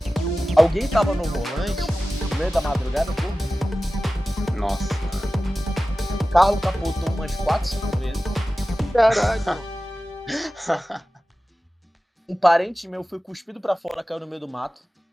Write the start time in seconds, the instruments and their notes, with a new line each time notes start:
Already playing: ambient pad D4
0.05 analog synth bass A1, acid bass F3, closed hi-hat, tambourine
0.16 acid bass F3, digital synth lead F4, kick, closed hi-hat, tambourine
0.27 analog synth bass C2, cross-stick, closed hi-hat
0.37 analog synth bass C2, acid bass E3, wobble bass E4, open hi-hat, tambourine
0.48 analog synth bass C2, acid bass F3, closed hi-hat, tambourine
0.59 acid bass F4, kick, cross-stick, clap, closed hi-hat, tambourine
0.70 analog synth bass F1, acid bass E3, closed hi-hat
0.81 analog synth bass F1, acid bass F3, wobble bass E4, open hi-hat, tambourine
0.91 analog synth bass F1, acid bass G3, digital synth lead D4, wobble bass E4, closed hi-hat, tambourine
1.02 wobble bass E4, kick, cross-stick, closed hi-hat, tambourine
1.13 analog synth bass F1, wobble bass E4, acid bass F4, closed hi-hat
1.23 analog synth bass F1, acid bass F3, open hi-hat, tambourine
1.34 analog synth bass F1, acid bass G3, cross-stick, closed hi-hat, tambourine
1.45 clap, closed hi-hat, tambourine
1.56 analog synth bass F1, acid bass G3, clap, closed hi-hat
1.67 analog synth bass F1, acid bass E3, open hi-hat, tambourine
1.78 analog synth bass F1, acid bass F4, cross-stick, closed hi-hat, tambourine
1.89 acid bass G3, string section G4, kick, cross-stick, closed hi-hat, crash, downlifter
1.99 analog synth bass G1, clap, closed hi-hat
2.10 analog synth bass G1, acid bass F3, open hi-hat, tambourine
2.21 analog synth bass G1, acid bass G3, cross-stick, closed hi-hat, tambourine
2.27 string section D5
2.32 acid bass G4, kick, clap, closed hi-hat, tambourine
2.43 analog synth bass G1, acid bass F3, closed hi-hat
2.53 analog synth bass G1, acid bass G3, open hi-hat, tambourine
2.64 analog synth bass G1, acid bass G#3, cross-stick, closed hi-hat, tambourine
2.75 acid bass B3, kick, closed hi-hat, tambourine
2.86 analog synth bass G1, acid bass G4, closed hi-hat
2.96 analog synth bass F1, acid bass G3, string section G5, cross-stick, open hi-hat, tambourine
3.07 analog synth bass G1, acid bass G3, closed hi-hat, tambourine
3.18 kick, clap, closed hi-hat, tambourine
3.29 analog synth bass C2, acid bass F3, closed hi-hat
3.40 analog synth bass C2, acid bass G3, cross-stick, open hi-hat, tambourine
3.50 analog synth bass C2, acid bass G3, closed hi-hat, tambourine
3.61 acid bass G3, kick, closed hi-hat, tambourine
3.72 analog synth bass D1, cross-stick, closed hi-hat
3.82 analog synth bass D1, acid bass F3, open hi-hat, tambourine
3.93 analog synth bass D1, acid bass G3, closed hi-hat, tambourine
4.04 acid bass G4, kick, clap, closed hi-hat, tambourine
4.15 analog synth bass G1, acid bass F3, cross-stick, closed hi-hat
4.26 analog synth bass G1, acid bass G3, open hi-hat, tambourine
4.37 analog synth bass G1, acid bass G#3, closed hi-hat, tambourine
4.47 acid bass B3, kick, cross-stick, closed hi-hat, tambourine
4.58 analog synth bass G1, acid bass G4, closed hi-hat
4.69 analog synth bass G1, acid bass G3, open hi-hat, tambourine
4.80 analog synth bass G1, acid bass G3, closed hi-hat, tambourine
4.91 kick, cross-stick, clap, closed hi-hat, tambourine
5.02 analog synth bass G1, acid bass F3, clap, closed hi-hat
5.12 analog synth bass G1, acid bass G3, open hi-hat, tambourine
5.23 analog synth bass G1, acid bass G3, cross-stick, closed hi-hat, tambourine
5.34 acid bass G3, kick, closed hi-hat, tambourine
5.45 analog synth bass G1, clap, closed hi-hat
5.55 analog synth bass G1, acid bass F3, open hi-hat, tambourine
5.66 analog synth bass G1, acid bass G3, cross-stick, closed hi-hat, tambourine
5.77 acid bass G4, kick, clap, closed hi-hat, tambourine
5.88 analog synth bass G1, acid bass F3, closed hi-hat
5.98 analog synth bass G1, acid bass G3, cross-stick, open hi-hat, tambourine
6.09 analog synth bass G1, acid bass G#3, closed hi-hat, tambourine
6.20 acid bass B3, kick, closed hi-hat, tambourine
6.31 analog synth bass G1, acid bass G4, closed hi-hat
6.42 analog synth bass F1, acid bass G3, cross-stick, open hi-hat, tambourine
6.52 analog synth bass G1, acid bass G3, closed hi-hat, tambourine
6.63 kick, clap, closed hi-hat
6.74 analog synth bass C2, acid bass F3, cross-stick, closed hi-hat
6.85 analog synth bass C2, acid bass G3, open hi-hat, tambourine
6.96 analog synth bass C2, acid bass G3, closed hi-hat, tambourine
7.07 acid bass G3, kick, closed hi-hat, tambourine
7.17 analog synth bass D1, cross-stick, closed hi-hat
7.28 analog synth bass D1, acid bass F3, open hi-hat, tambourine
7.39 analog synth bass D1, acid bass G3, closed hi-hat, tambourine
7.49 acid bass G4, kick, cross-stick, clap, closed hi-hat, tambourine
7.61 analog synth bass G1, acid bass F3, closed hi-hat
7.71 analog synth bass G1, acid bass G3, open hi-hat, tambourine
7.82 analog synth bass G1, acid bass G#3, closed hi-hat, tambourine
7.93 acid bass B3, kick, cross-stick, closed hi-hat
8.04 analog synth bass G1, acid bass G4, closed hi-hat
8.15 analog synth bass G1, acid bass G3, open hi-hat, tambourine
8.25 analog synth bass G1, acid bass G#3, cross-stick, closed hi-hat, tambourine
8.36 acid bass G3, kick, clap, closed hi-hat, tambourine
8.47 analog synth bass G1, acid bass G3, clap, closed hi-hat
8.58 analog synth bass G1, acid bass G3, open hi-hat, tambourine
8.68 analog synth bass G1, acid bass F3, cross-stick, closed hi-hat, tambourine
8.79 analog synth bass G1, acid bass G3, string section G4, kick, snare, impact
8.86 string section D5
8.92 string section G5
9.22 analog synth bass G1, acid bass G3, kick, crash